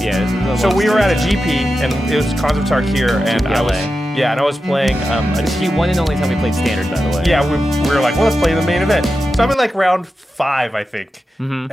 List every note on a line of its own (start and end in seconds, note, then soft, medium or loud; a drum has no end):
0.00 0.30 B1 medium
0.00 0.10 B3 soft
0.00 0.11 D4 soft
0.00 0.11 F#4 medium
0.10 0.41 B2 medium
0.10 0.41 F#3 medium
0.10 0.44 F#3 loud
0.10 0.41 B3 medium
0.10 0.40 D4 medium
0.10 0.39 F#4 medium
0.10 shaker medium
0.28 shaker soft
0.40 0.78 B1 medium
0.40 1.02 A3 medium
0.40 0.70 B3 soft
0.40 0.71 D4 soft
0.40 0.70 F#4 soft
0.59 shaker medium
0.70 1.00 B2 medium
0.70 1.01 F#3 medium
0.70 1.01 B3 medium
0.70 1.00 D4 medium
0.70 0.99 F#4 medium
0.70 cross-stick loud
0.70 shaker medium
0.88 shaker medium
1.00 1.25 B1 medium
1.00 1.30 B3 loud
1.00 1.31 B3 soft
1.00 1.31 D4 soft
1.00 1.30 F#4 medium
1.00 shaker medium
1.18 shaker medium
1.31 1.55 B1 medium
1.31 1.89 F#3 medium
1.31 1.92 B3 loud
1.31 1.90 B3 medium
1.31 1.91 D4 medium
1.31 1.91 F#4 medium
1.31 kick medium
1.31 shaker medium
1.48 shaker soft
1.60 2.09 D2 medium
1.77 shaker soft
1.90 2.20 B2 medium
1.90 2.20 F#3 medium
1.90 2.43 A3 loud
1.90 2.20 B3 medium
1.90 2.20 D4 medium
1.90 2.19 F#4 medium
1.90 cross-stick loud
1.90 shaker medium
2.07 shaker soft
2.19 2.44 A1 medium
2.19 2.50 B3 soft
2.19 2.50 D4 soft
2.19 2.50 F#4 soft
2.19 shaker soft
2.37 shaker soft
2.45 2.74 B1 loud
2.45 2.52 A3 medium
2.45 shaker medium
2.50 2.80 B2 medium
2.50 2.80 G3 medium
2.50 3.12 G3 loud
2.50 2.80 B3 medium
2.50 2.80 D4 medium
2.50 2.78 G4 medium
2.50 kick medium
2.65 shaker soft
2.78 3.17 B1 medium
2.78 3.08 B3 soft
2.78 3.09 D4 soft
2.78 3.09 G4 soft
2.96 shaker medium
3.09 3.39 B2 medium
3.09 4.58 D3 medium
3.09 3.39 G3 medium
3.09 3.39 B3 medium
3.09 3.39 D4 medium
3.09 3.38 G4 medium
3.09 cross-stick loud
3.09 shaker medium
3.26 shaker medium
3.39 3.63 B1 medium
3.39 3.70 B3 soft
3.39 3.69 D4 soft
3.39 3.69 G4 medium
3.39 kick medium
3.39 shaker soft
3.55 shaker medium
3.69 kick loud
3.69 crash medium
4.61 4.75 F#3 medium
4.79 4.93 G3 medium
4.87 5.12 D2 medium
4.87 6.06 D3 medium
4.87 5.46 F#3 medium
4.87 5.46 A3 medium
4.87 5.48 D4 medium
4.87 5.49 F#4 medium
4.87 kick loud
4.87 crash medium
4.91 5.23 A3 medium
5.04 shaker soft
5.17 5.55 D2 medium
5.17 5.38 G3 medium
5.35 5.48 A3 medium
5.35 shaker medium
5.47 6.06 F#3 medium
5.47 6.04 F#3 medium
5.47 6.06 A3 medium
5.47 6.07 D4 medium
5.47 6.07 F#4 medium
5.47 snare loud
5.47 shaker medium
5.64 shaker medium
5.77 6.01 D2 loud
5.93 shaker medium
6.06 6.31 F#2 medium
6.06 7.25 D3 medium
6.06 6.65 F#3 medium
6.06 6.41 F#3 loud
6.06 6.65 A3 medium
6.06 6.67 D4 medium
6.06 6.68 F#4 medium
6.06 kick loud
6.06 shaker medium
6.23 shaker medium
6.37 6.85 E2 medium
6.37 6.54 A3 medium
6.52 6.95 B3 medium
6.52 shaker soft
6.65 6.95 F#3 medium
6.65 6.96 A3 medium
6.65 6.96 D4 medium
6.65 6.94 F#4 medium
6.65 snare loud
6.65 shaker medium
6.82 shaker soft
6.95 7.20 C#2 medium
6.95 7.25 A3 soft
6.95 7.25 D4 soft
6.95 7.25 F#4 medium
6.95 shaker soft
6.99 7.12 A3 medium
7.12 shaker medium
7.25 7.50 D2 loud
7.25 8.44 D3 medium
7.25 7.85 F#3 medium
7.25 7.85 A3 medium
7.25 7.86 D4 medium
7.25 9.31 D4 loud
7.25 7.87 F#4 medium
7.25 kick medium
7.25 shaker medium
7.41 shaker soft
7.55 7.93 D2 loud
7.72 shaker medium
7.85 8.45 F#3 medium
7.85 8.45 A3 medium
7.85 8.46 D4 medium
7.85 8.46 F#4 medium
7.85 snare loud
7.85 shaker medium
8.02 shaker medium
8.14 8.39 D2 medium
8.14 shaker medium
8.31 shaker medium
8.44 8.69 F#2 medium
8.44 9.54 D3 loud
8.44 9.03 F#3 loud
8.44 9.03 A3 loud
8.44 9.05 D4 loud
8.44 9.06 F#4 loud
8.44 kick loud
8.44 shaker medium
8.61 shaker medium
8.75 8.99 D2 medium
8.90 shaker soft
9.04 9.29 C#2 medium
9.04 9.34 F#3 medium
9.04 9.34 A3 medium
9.04 9.34 D4 medium
9.04 9.32 F#4 medium
9.04 snare loud
9.04 shaker medium
9.21 shaker medium
9.33 9.54 B1 medium
9.33 9.50 F#3 medium
9.33 9.54 B3 soft
9.33 9.54 D4 soft
9.33 9.54 F#4 medium
9.33 kick loud
9.51 shaker medium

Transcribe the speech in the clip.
yeah, this is a so we were at a GP and it was Khans of Tarkir, and I was GPLA. yeah, and I was playing um, a This is team- the one and only time we played standard, by the way. yeah, we, we were like, well, let's play in the main event. So I'm in like round five, I think, Mm-hmm.